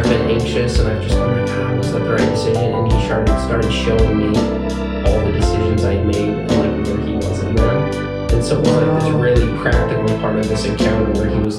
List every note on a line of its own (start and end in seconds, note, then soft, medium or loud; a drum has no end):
0.00 1.14 D3 medium
0.00 0.03 A3 medium
0.00 0.76 A3 medium
0.00 0.05 D4 medium
0.00 0.13 F#4 medium
0.00 0.07 C5 medium
0.00 closed hi-hat medium
0.05 0.73 D2 medium
0.05 0.38 E3 soft
0.05 0.38 F#3 soft
0.05 0.39 C4 soft
0.05 0.77 D4 soft
0.05 0.12 F4 soft
0.05 1.10 F#4 medium
0.05 1.10 A4 medium
0.05 0.78 C5 medium
0.05 1.17 C5 medium
0.05 snare medium
0.13 0.81 F#4 soft
0.40 closed hi-hat soft
0.75 1.09 F#1 medium
0.75 kick medium
0.75 closed hi-hat medium
1.10 1.80 G1 medium
1.10 2.16 G2 soft
1.10 2.16 D3 soft
1.10 2.16 G3 soft
1.10 1.83 B3 medium
1.10 2.17 B3 soft
1.10 1.84 D4 medium
1.10 1.84 G4 medium
1.10 1.20 C#5 medium
1.10 kick medium
1.10 closed hi-hat medium
1.14 2.17 D4 soft
1.14 2.17 G4 soft
1.14 2.17 B4 medium
1.20 1.88 D5 medium
1.47 closed hi-hat soft
1.83 2.17 A1 medium
1.83 closed hi-hat medium
2.18 2.88 G1 medium
2.18 2.91 B3 medium
2.18 2.91 D4 medium
2.18 2.92 G4 medium
2.18 2.92 A4 medium
2.18 snare medium
2.18 closed hi-hat medium
2.54 2.73 D5 soft
2.54 2.72 F5 medium
2.54 2.72 G5 soft
2.54 closed hi-hat soft
2.73 2.91 F5 soft
2.73 2.90 G5 soft
2.73 2.90 B5 soft
2.89 3.24 B1 medium
2.89 3.22 D3 soft
2.89 3.23 G3 soft
2.89 3.24 B3 soft
2.89 3.09 E5 soft
2.89 3.09 A5 medium
2.89 kick medium
2.89 closed hi-hat soft
3.11 3.44 D5 soft
3.11 3.44 G5 soft
3.26 3.95 C2 medium
3.26 4.31 C3 medium
3.26 4.31 E3 soft
3.26 4.31 G3 soft
3.26 3.99 C4 medium
3.26 4.32 C4 soft
3.26 3.99 E4 medium
3.26 4.00 G4 medium
3.26 4.00 E5 medium
3.26 kick medium
3.26 closed hi-hat medium
3.62 4.31 E4 medium
3.62 4.31 G4 soft
3.62 4.37 C5 medium
3.62 closed hi-hat soft
3.99 4.32 D2 medium
3.99 kick medium
3.99 closed hi-hat medium
4.33 5.02 C2 medium
4.33 5.38 C3 soft
4.33 5.39 E3 soft
4.33 5.06 A#3 medium
4.33 5.39 A#3 soft
4.33 4.41 D4 soft
4.33 5.40 D4 soft
4.33 5.07 A4 soft
4.33 5.39 A4 soft
4.33 5.08 D5 medium
4.33 snare medium
4.33 closed hi-hat medium
4.37 5.40 E4 soft
4.37 5.10 E4 soft
4.37 5.04 A#4 medium
4.70 closed hi-hat soft
5.06 5.39 E1 medium
5.06 5.40 G4 medium
5.06 kick medium
5.06 closed hi-hat medium
5.39 6.10 F1 medium
5.39 5.90 F3 soft
5.39 6.13 A3 soft
5.39 6.13 C4 medium
5.39 6.13 F4 medium
5.39 6.14 A4 medium
5.39 6.14 F5 medium
5.39 kick medium
5.39 closed hi-hat medium
5.44 6.14 C4 soft
5.44 6.17 F4 medium
5.78 closed hi-hat soft
6.13 6.48 A1 medium
6.13 7.54 A3 soft
6.13 6.48 C4 soft
6.13 7.55 F#4 medium
6.13 closed hi-hat medium
6.47 7.18 D2 medium
6.47 7.53 D3 soft
6.47 7.53 F#3 soft
6.47 7.20 C4 medium
6.47 7.53 C4 soft
6.47 7.21 D#4 medium
6.47 7.53 D#4 soft
6.47 7.22 F#4 soft
6.47 7.22 D5 medium
6.47 snare medium
6.47 closed hi-hat medium
6.85 closed hi-hat soft
7.21 7.54 F#1 medium
7.21 closed hi-hat medium
7.56 8.25 G1 medium
7.56 8.61 G2 soft
7.56 8.05 D3 soft
7.56 8.05 G3 soft
7.56 7.63 A3 soft
7.56 8.05 B3 soft
7.56 8.29 D4 medium
7.56 8.61 D4 medium
7.56 8.61 G4 soft
7.56 8.30 G4 medium
7.56 8.26 B4 medium
7.56 kick medium
7.56 closed hi-hat medium
7.60 8.32 B3 medium
7.60 8.30 D5 medium
7.92 closed hi-hat soft
8.29 8.66 A1 medium
8.29 8.67 A4 medium
8.29 kick medium
8.29 closed hi-hat medium
8.63 9.33 G1 medium
8.63 9.36 B3 medium
8.63 9.37 D4 soft
8.63 9.37 G4 soft
8.63 snare medium
8.63 closed hi-hat medium
8.67 9.69 D4 soft
8.67 9.40 A4 medium
8.67 9.38 B4 medium
9.00 closed hi-hat soft
9.36 9.69 G#1 medium
9.36 9.69 D3 soft
9.36 9.70 G3 soft
9.36 9.70 B3 soft
9.36 kick medium
9.36 closed hi-hat soft
9.40 9.75 G4 medium
9.70 10.40 A1 medium
9.70 10.76 A2 medium
9.70 10.76 E3 soft
9.70 10.43 A3 medium
9.70 10.77 A3 soft
9.70 10.44 C4 medium
9.70 10.45 C4 soft
9.70 10.45 E4 medium
9.70 kick medium
9.70 closed hi-hat medium
9.74 10.35 E4 medium
9.74 9.80 B4 medium
9.81 10.49 C5 medium
10.08 closed hi-hat soft
10.37 10.44 F#4 medium
10.43 10.77 B1 medium
10.43 10.80 C4 soft
10.43 closed hi-hat medium
10.48 11.45 G4 medium
10.78 11.45 C2 medium
10.78 11.45 F3 soft
10.78 11.45 A3 medium
10.78 11.45 A3 soft
10.78 11.45 C4 soft
10.78 11.45 F4 medium
10.78 snare medium
10.78 closed hi-hat medium
10.82 11.45 C5 medium
11.15 closed hi-hat soft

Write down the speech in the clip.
I've been anxious and I've just been like, ah, was that the right decision? And he started started showing me all the decisions I'd made and like where he was in them. And so it was like this really practical part of this encounter where he was